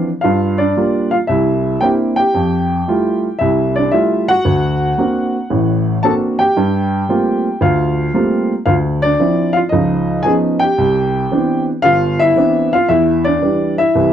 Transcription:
0.21 G2 F4 F5
0.58 D4 D5
0.76 G3 A#3 F4
1.11 F4 F5
1.27 C2 E4 E5
1.81 A#3 C4 D4 E4 G4 G5
2.16 G4 G5
2.34 F2
2.88 G3 A3 E4 F4
3.39 C2 E4 E5
3.76 D4 D5
3.92 G3 A3 E4 F4 E5
4.29 F#4 F#5
4.45 D2
4.98 A#3 C4 D4 F#4
5.50 A1 A2
6.03 A#3 C4 D4 F#4 A4 A5
6.39 G4 G5
6.57 G2
7.09 G3 A3 A#3 C4 F4
7.61 D2 F4 F5
8.14 G3 A3 A#3 C4 F4
8.66 D2 F4 F5
9.02 D4 D5
9.19 F3 C4 D4 E4
9.53 F4 F5
9.69 C#2 F3 D#4 D#5
10.23 F3 B3 C#4 D#4 G#4 G#5
10.60 G4 G5
10.78 C2
11.31 E3 B3 C4 D4
11.82 G1 F4 F5
12.20 E4 E5
12.36 E3 B3 C4 D4
12.73 F4 F5
12.89 E2 E4 E5
13.24 D4 D5
13.42 E3 G3 D4
13.78 E4 E5
13.95 C2 E3

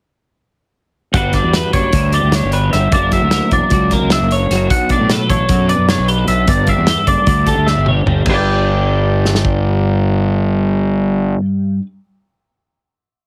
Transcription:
1.14 G1 G2 G3 D4 F#4 B4 F#5, kick, closed hi-hat
1.33 D4 D5, kick, snare, closed hi-hat
1.44 E2
1.53 B4, snare, closed hi-hat
1.73 F#1 D4 C#5, kick, closed hi-hat
1.93 D2 D3, kick, closed hi-hat
2.13 G3 D5, closed hi-hat
2.23 D2
2.32 D4 C#5, snare, closed hi-hat
2.43 G1
2.52 B4 C#5, closed hi-hat
2.73 G1 G2 E5, snare, closed hi-hat
2.92 F#1 F#3 A#3 D4 D5, kick, closed hi-hat
2.97 E4 A#4
3.12 D4 E5, kick, snare, closed hi-hat
3.22 D2
3.31 A#4, snare, closed hi-hat
3.51 E1 D4 D5, kick, closed hi-hat
3.70 C#2 F#3 D5, kick, snare, closed hi-hat
3.91 A#3 A#4, kick, snare, closed hi-hat
4.01 C#2
4.10 D4 E5, snare, closed hi-hat
4.20 F#1
4.31 C#5, closed hi-hat
4.50 F#1 F#3, snare, closed hi-hat
4.70 B1 B2 F#5, kick, closed hi-hat
4.89 D4 D5, kick, closed hi-hat
4.99 A2
5.10 A4 B4, snare, closed hi-hat
5.30 A1 D4 C#5, kick, closed hi-hat
5.49 F#2 F#3, kick, closed hi-hat
5.69 B3 D5, closed hi-hat
5.78 F#2
5.89 D4 C#5, snare, closed hi-hat
5.98 B1
6.08 G4 B4, closed hi-hat
6.18 A4
6.28 B1 B2 E5, closed hi-hat
6.47 G1 G2 D5, kick, closed hi-hat
6.67 D4 E5, kick, closed hi-hat
6.77 E2
6.87 G4, snare, closed hi-hat
6.98 A4
7.07 F#1 D4 D5, kick, closed hi-hat
7.27 D2 D3 D5, kick, closed hi-hat
7.47 G3 A4, kick, snare, closed hi-hat
7.57 D2
7.66 D4 E5, snare
7.77 G1
7.86 C#5, mid tom
8.06 G1 G2, floor tom
8.26 G1 G2 B4, kick, crash
8.30 G3 D4 D5
8.36 B4 G5
9.25 snare
9.35 snare
9.45 kick

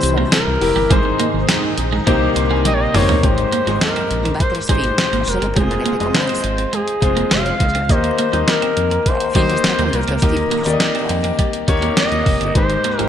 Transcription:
Already playing: C3 E3 G3 E4 G4 C5
0.03 C2, muted clean electric guitar stroke, closed hi-hat
0.18 A#3
0.32 C4 A#4, snare, closed hi-hat, tambourine
0.47 C2, muted clean electric guitar stroke
0.61 F1 E4 G4 A#4, open hi-hat
0.76 G1 G3
0.90 G#1 G#2 D#3 G#3 D#4 G#4 C5, kick, closed hi-hat
1.05 D#4 G4 A#4, muted clean electric guitar stroke
1.20 A#3, closed hi-hat
1.34 G#1 D#4 G#4 C5
1.49 C4 D#4 G#4, snare, closed hi-hat, tambourine
1.63 muted clean electric guitar stroke
1.78 A#1, closed hi-hat
1.92 G#3
2.06 C2 C3 G3 A#3 C4 D#4 G4 C5, kick, closed hi-hat
2.36 C2 C6, muted clean electric guitar stroke, closed hi-hat
2.51 A#3 G#5
2.65 A#1 G3 D#5 G5, closed hi-hat, high tom
2.73 C#5
2.80 D#5
2.94 G1 A#3 C4 D#4 G4 C5 C#5 D#5, muted clean electric guitar stroke, mid tom, open hi-hat
3.09 A#3, floor tom
3.17 C#5
3.23 G#1 G#2 G#3 D#4 G4 C5, kick, closed hi-hat
3.38 muted clean electric guitar stroke, closed hi-hat
3.52 A#3, closed hi-hat
3.67 G#1 G#3 D#4 G4 C5, closed hi-hat
3.81 A#4, snare, closed hi-hat
3.96 C4, closed hi-hat
4.11 A#1, muted clean electric guitar stroke, closed hi-hat
4.25 C4, closed hi-hat
4.40 C5, kick, closed hi-hat
4.55 closed hi-hat
4.69 G#1 G#3 D#4 G4 C5, kick, closed hi-hat
4.84 closed hi-hat
4.98 snare, closed hi-hat
5.13 G#1 A#3, closed hi-hat
5.28 F1 A#4, muted clean electric guitar stroke, closed hi-hat
5.42 G1 C4, closed hi-hat
5.56 F1 G#3 C4 F4 G#4 C5, kick, closed hi-hat
5.71 muted clean electric guitar stroke, closed hi-hat
5.86 A#3, closed hi-hat
6.00 F1 G#3 C4 F4 D#5, closed hi-hat
6.15 C5, snare, closed hi-hat
6.29 C4, closed hi-hat
6.44 G#1, muted clean electric guitar stroke, closed hi-hat
6.58 C4, closed hi-hat
6.73 G#3 G#4, closed hi-hat
6.88 closed hi-hat
7.01 F1 G#3 C4 F4 C5, muted clean electric guitar stroke, kick, closed hi-hat
7.17 A#3, closed hi-hat
7.31 F1 G#3 F5, snare, closed hi-hat
7.46 closed hi-hat
7.60 C#2, muted clean electric guitar stroke, kick, closed hi-hat
7.75 C4, closed hi-hat
7.89 D#2 D#3 A#3 D#4 G4 C5 D#5, kick, closed hi-hat
8.04 muted clean electric guitar stroke, closed hi-hat
8.18 A#3, closed hi-hat
8.33 D#2 G3 A#3 D#4 G4 D#5, closed hi-hat
8.48 A#4, snare, closed hi-hat
8.62 C4, closed hi-hat
8.77 F2, muted clean electric guitar stroke, closed hi-hat
8.91 C4, closed hi-hat
9.06 C5, kick, closed hi-hat
9.20 closed hi-hat
9.35 D#2 G3 A#3 D#4 G4 C5 D#5, kick, closed hi-hat
9.50 closed hi-hat
9.64 snare, closed hi-hat
9.79 D#2 A#3, closed hi-hat
9.93 C2 A#4, muted clean electric guitar stroke, closed hi-hat
10.08 C#2 C4, closed hi-hat
10.22 D#2 D#3 G3 A#3 D#4 G4 D#5, kick, closed hi-hat
10.37 muted clean electric guitar stroke, closed hi-hat
10.51 A#3, closed hi-hat
10.66 D#2 A#3 D#4 G4 D5, closed hi-hat
10.73 D#5
10.80 snare, closed hi-hat
10.95 C4, closed hi-hat
11.09 F2, muted clean electric guitar stroke, closed hi-hat
11.24 C4, closed hi-hat
11.39 G3, kick, closed hi-hat
11.53 closed hi-hat
11.67 D#2 A#3 D#4 G4 C#5, muted clean electric guitar stroke, kick, closed hi-hat
11.82 A#3, closed hi-hat
11.97 G3 D#5, snare, closed hi-hat
12.12 D#2, closed hi-hat
12.26 F1, muted clean electric guitar stroke, kick, open hi-hat
12.41 G1 C4, closed hi-hat
12.55 G#1 G#2 G#3 D#4 G4 C5, kick, closed hi-hat
12.70 muted clean electric guitar stroke, closed hi-hat
12.84 A#3, closed hi-hat
12.98 G#1 G#3 D#4 G4 A#4 C5, closed hi-hat

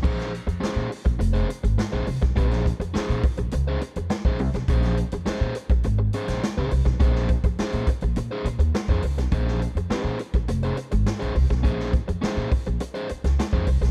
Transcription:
0.03 A#1 C#4 G#4 C5, kick, crash
0.19 snare, closed hi-hat
0.35 closed hi-hat
0.47 F2, muted overdriven electric guitar stroke, closed hi-hat
0.60 C#4 G#4 C5, muted upright bass stroke, snare, closed hi-hat
0.76 A#2
0.90 muted overdriven electric guitar stroke, open hi-hat
1.05 A#1, muted overdriven electric guitar stroke, kick, closed hi-hat
1.19 F1, muted overdriven electric guitar stroke, closed hi-hat
1.33 C#4 G#4 C5, closed hi-hat
1.49 muted overdriven electric guitar stroke, closed hi-hat
1.64 G#1, muted overdriven electric guitar stroke, closed hi-hat
1.78 muted overdriven electric guitar stroke, snare, closed hi-hat
1.92 A#1 C#4 G#4 C5
2.07 C2, muted overdriven electric guitar stroke, open hi-hat
2.22 B1, muted overdriven electric guitar stroke, kick, snare, closed hi-hat
2.36 A#1 C4 G4 B4, kick, closed hi-hat
2.47 C#4 G#4 C5
2.51 snare, closed hi-hat
2.66 kick, closed hi-hat
2.80 F2, muted overdriven electric guitar stroke, closed hi-hat
2.94 C#4 G#4 C5, muted upright bass stroke, snare, closed hi-hat
3.09 A#2, closed hi-hat
3.23 muted overdriven electric guitar stroke, kick, open hi-hat
3.37 A#1, muted overdriven electric guitar stroke, closed hi-hat
3.51 C#2, muted overdriven electric guitar stroke, closed hi-hat
3.68 C#4 G#4 C5
3.81 muted overdriven electric guitar stroke, closed hi-hat
3.96 F2, muted overdriven electric guitar stroke, closed hi-hat
4.10 muted overdriven electric guitar stroke, snare, closed hi-hat
4.25 A#1 C#4 G#4 C5, kick
4.39 C2, muted overdriven electric guitar stroke, open hi-hat
4.54 B1, muted overdriven electric guitar stroke, snare, closed hi-hat
4.68 A#1 C#4 G#4 C5, kick, closed hi-hat
4.83 snare, closed hi-hat
4.97 closed hi-hat
5.12 F2, muted overdriven electric guitar stroke, closed hi-hat
5.26 C#4 G#4 C5, muted upright bass stroke, snare, closed hi-hat
5.41 A#2
5.55 muted overdriven electric guitar stroke, closed hi-hat
5.69 A#1, muted overdriven electric guitar stroke, kick, closed hi-hat
5.84 G#1, muted overdriven electric guitar stroke, closed hi-hat
5.99 muted overdriven electric guitar stroke
6.13 C#4 G#4 C5, closed hi-hat
6.28 A#1 C#4 G#4 C5, snare, closed hi-hat
6.43 muted overdriven electric guitar stroke, snare, closed hi-hat
6.58 C#2 C#4 G#4 C5
6.71 C2, muted overdriven electric guitar stroke, open hi-hat
6.85 B1, muted overdriven electric guitar stroke, kick, snare, closed hi-hat
7.00 A#1 C#4 G#4 C5, kick, closed hi-hat
7.15 snare
7.29 kick, closed hi-hat
7.44 F2, muted overdriven electric guitar stroke, kick, closed hi-hat
7.59 C#4 G#4 C5, muted upright bass stroke, snare, closed hi-hat
7.73 A#2, closed hi-hat
7.87 muted overdriven electric guitar stroke, kick, closed hi-hat
8.01 A#1, muted overdriven electric guitar stroke, closed hi-hat
8.16 A#2, muted overdriven electric guitar stroke, closed hi-hat
8.31 C#4 G#4 C5
8.45 A#2, muted overdriven electric guitar stroke, closed hi-hat
8.59 D#2, muted overdriven electric guitar stroke, closed hi-hat
8.75 muted overdriven electric guitar stroke, snare, closed hi-hat
8.88 F2 C#4 G#4 C5, kick, closed hi-hat
9.02 C#2, muted overdriven electric guitar stroke, open hi-hat
9.17 B1, muted overdriven electric guitar stroke, snare, closed hi-hat
9.32 A#1 C#4 G#4 C5, kick, closed hi-hat
9.48 snare
9.62 closed hi-hat
9.75 F2, muted overdriven electric guitar stroke, closed hi-hat
9.90 C4 G4 B4, muted upright bass stroke, snare, closed hi-hat
10.01 A#2 C#4 G#4 C5
10.19 muted overdriven electric guitar stroke, closed hi-hat
10.33 A#1, muted overdriven electric guitar stroke, kick, closed hi-hat
10.48 F1, muted overdriven electric guitar stroke, closed hi-hat
10.63 C#4 G#4 C5, closed hi-hat
10.77 muted overdriven electric guitar stroke, closed hi-hat
10.91 G#1, muted overdriven electric guitar stroke, closed hi-hat
11.06 muted overdriven electric guitar stroke, snare, closed hi-hat
11.20 A#1 C#4 G#4 C5, closed hi-hat
11.35 C2, muted overdriven electric guitar stroke, open hi-hat
11.50 B1, muted overdriven electric guitar stroke, kick, snare, closed hi-hat
11.63 A#1 C#4 G#4 C5, kick, closed hi-hat
11.80 snare
11.93 kick, closed hi-hat
12.08 F2, muted overdriven electric guitar stroke, closed hi-hat
12.22 C#4 G#4 C5, muted upright bass stroke, snare, closed hi-hat
12.37 A#2
12.51 muted overdriven electric guitar stroke, kick, open hi-hat
12.66 A#1, muted overdriven electric guitar stroke, closed hi-hat
12.80 muted overdriven electric guitar stroke, closed hi-hat
12.94 C#4 G#4 C5, closed hi-hat
13.09 muted overdriven electric guitar stroke, muted upright bass stroke, closed hi-hat
13.24 C#2, muted overdriven electric guitar stroke, snare, closed hi-hat
13.39 muted overdriven electric guitar stroke, snare, closed hi-hat
13.53 F2 C#4 G#4 C5, kick
13.67 C2, muted overdriven electric guitar stroke, open hi-hat
13.81 B1, muted overdriven electric guitar stroke, snare, closed hi-hat

